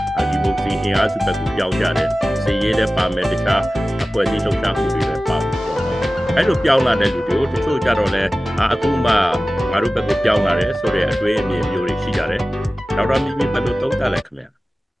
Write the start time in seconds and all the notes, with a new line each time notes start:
Already playing: G5
0.07 muted clean electric guitar stroke, closed hi-hat, shaker
0.18 D2 B3 D4 E4 G4 B4 F#5, open hi-hat, shaker
0.32 B3 D4 G4, closed hi-hat, shaker
0.44 B3 D4 E4 G4 B4, muted clean electric guitar stroke, kick, shaker
0.58 G1 B3 D4 G4, closed hi-hat, shaker
0.70 G1 B3 D4 G4, open hi-hat, shaker
0.83 muted clean electric guitar stroke, closed hi-hat, shaker
0.94 B3 D4 G4 E5, kick, snare, clap, shaker
1.09 muted clean electric guitar stroke, closed hi-hat, shaker
1.20 G1 G5, muted clean electric guitar stroke, open hi-hat, shaker
1.34 B3 D4 G4, closed hi-hat, shaker
1.46 A3 C4 E4 G4 A4, kick, shaker
1.59 muted clean electric guitar stroke, closed hi-hat, shaker
1.71 A1 A3 C4 E4 G4 C5, muted clean electric guitar stroke, open hi-hat, shaker
1.85 C4 E4 G4, closed hi-hat, shaker
1.96 E5, kick, snare, clap, shaker
2.10 muted clean electric guitar stroke, closed hi-hat, shaker
2.21 G1 A3 C4 E4 G4 C5 D5, open hi-hat, shaker
2.36 muted clean electric guitar stroke, closed hi-hat, shaker
2.46 C5, muted clean electric guitar stroke, kick, shaker
2.61 A1, muted clean electric guitar stroke, closed hi-hat, shaker
2.73 A1 C4 E4 G4, open hi-hat, shaker
2.87 C4 E4 G4, closed hi-hat, shaker
2.99 muted clean electric guitar stroke, kick, snare, clap, shaker
3.12 muted clean electric guitar stroke, closed hi-hat, shaker
3.22 A1 C4 E4 G4 D5, open hi-hat, shaker
3.37 C4 E4 G4, closed hi-hat, shaker
3.48 A3 C4 E4 G4 A4 E5, kick, shaker
3.63 muted clean electric guitar stroke, closed hi-hat, shaker
3.75 A1 A3 C4 E4 G4 A4, open hi-hat, shaker
3.88 C4 E4 G4, closed hi-hat, shaker
4.00 muted clean electric guitar stroke, kick, snare, clap, shaker
4.14 muted clean electric guitar stroke, closed hi-hat, shaker
4.26 G1 A3 C4 E4 G4 A4, open hi-hat, shaker
4.39 C4 E4 G4, closed hi-hat, shaker
4.51 A3 C4 E4 G4 A4, kick, shaker
4.64 A1 C4 E4 G4, closed hi-hat, shaker
4.75 A1 C4 E4 G4, open hi-hat, shaker
4.90 muted clean electric guitar stroke, closed hi-hat, shaker
5.01 C4 E4 G4, kick, snare, clap, shaker
5.15 muted clean electric guitar stroke, closed hi-hat, shaker
5.26 A1 A4, muted clean electric guitar stroke, open hi-hat, shaker
5.41 C4 E4 G4, closed hi-hat, shaker
5.53 E3 C4 E4 F4 A4, kick, closed hi-hat, downlifter
5.66 A5, muted clean electric guitar stroke
5.76 F1 B4 F6, muted clean electric guitar stroke, closed hi-hat
5.92 C4 E4 A4
6.02 C4 E4 F4 A4 C5, kick, snare, clap, closed hi-hat
6.17 F1 F6, muted clean electric guitar stroke
6.27 F1 E3 C4 E4 A4 C5, closed hi-hat
6.42 C4 E4 F4 A4 A5, muted clean electric guitar stroke
6.54 F6, muted clean electric guitar stroke, kick, closed hi-hat
6.68 muted clean electric guitar stroke
6.78 F1 C4 E4 F4 A4 B4 A5, closed hi-hat
6.93 C4 E4 A4 F6
7.05 muted clean electric guitar stroke, kick, snare, clap, closed hi-hat
7.19 muted clean electric guitar stroke
7.29 F1 C4 E4 F4 A4, closed hi-hat
7.44 E3 C4 E4 A4
7.54 C4 E4 F4 A4 B4 A5, kick, closed hi-hat
7.69 F6, muted clean electric guitar stroke
7.81 F1 C4 E4 A4, closed hi-hat
7.95 C4 E4 A4 A5
8.07 C4 E4 F4 A4, kick, snare, clap, closed hi-hat
8.20 F1, muted clean electric guitar stroke
8.32 F1 C4 E4 A4 A5, closed hi-hat
8.46 C4 E4 F4 A4
8.58 muted clean electric guitar stroke, kick, closed hi-hat
8.71 C4 E4 A4 A5
8.82 F1 C4 E4 F4 A4 F6, closed hi-hat
8.97 E3, muted clean electric guitar stroke
9.08 C4 E4 A4 A5, kick, snare, clap, closed hi-hat
9.22 F6, muted clean electric guitar stroke
9.32 F1 E3 C4 E4 F4 A4 B4, muted clean electric guitar stroke, closed hi-hat
9.47 C4 E4 A4 A5
9.58 F#3 B3 D4 F#4 G4 B4, kick, closed hi-hat
9.73 B5, muted clean electric guitar stroke
9.83 G1 C5 G6, muted clean electric guitar stroke, closed hi-hat
9.98 B3 D4 F#4
10.09 B3 D4 F#4 G4 D5, kick, snare, clap, closed hi-hat
10.24 G1 G6, muted clean electric guitar stroke
10.34 G1 F#3 B3 D4 F#4 D5, closed hi-hat
10.49 B3 D4 F#4 G4 B5, muted clean electric guitar stroke
10.61 G6, muted clean electric guitar stroke, kick, closed hi-hat
10.75 muted clean electric guitar stroke
10.84 G1 B3 D4 F#4 G4 C5 B5, closed hi-hat
11.00 B3 D4 F#4 G6
11.10 C5, muted clean electric guitar stroke, kick, snare, clap, closed hi-hat
11.25 muted clean electric guitar stroke
11.36 G1 B3 D4 F#4 G4 B4, closed hi-hat
11.51 F#3 B3 D4 F#4
11.61 B3 D4 F#4 A4 B4 B5, kick, closed hi-hat
11.76 G6, muted clean electric guitar stroke
11.88 G1 B3 D4 F#4, closed hi-hat
12.02 B3 D4 F#4 B5
12.14 B3 D4 F#4 A4, muted clean electric guitar stroke, kick, snare, clap, closed hi-hat
12.27 G1, muted clean electric guitar stroke
12.39 G1 B3 D4 F#4 B5, closed hi-hat
12.52 B3 D4 F#4 G4
12.64 muted clean electric guitar stroke, kick, closed hi-hat
12.78 B5, muted clean electric guitar stroke
12.89 G1 B3 D4 F#4 G4 A4 G6, closed hi-hat
13.03 F#3, muted clean electric guitar stroke
13.15 B3 D4 F#4 B5, kick, snare, clap, closed hi-hat
13.29 G6, muted clean electric guitar stroke
13.40 G1 E3 B3 D4 E4 G4 B4, muted clean electric guitar stroke, closed hi-hat
13.54 B3 D4 G4 D6
13.66 E3 B3 D4 G4, kick, closed hi-hat
13.80 D6, muted clean electric guitar stroke
13.90 G1 C5 G6, muted clean electric guitar stroke, closed hi-hat
14.05 B3 D4 G4
14.16 B3 D4 E4 A4 D5, kick, snare, clap, closed hi-hat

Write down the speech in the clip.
ဒီမိုကရေစီအင်အားစုဘက်ကိုပြောင်းကြတယ်စစ်ရေးလည်းပါမယ်တခြားအဖွဲ့အစည်းလှုပ်ရှားမှုတွေလည်းပါမယ်ပေါ့နော်အဲ့လိုပြောင်းလာတဲ့လူတွေကိုတချို့ကြတော့လဲအခုမှငါတို့ဘက်ကိုပြောင်းလာတယ်ဆိုတဲ့အတွေ့အမြင်မျိုးတွေရှိကြတယ်ဒေါက်တာမီမီဘယ်လိုသုံးသပ်လဲခင်ဗျ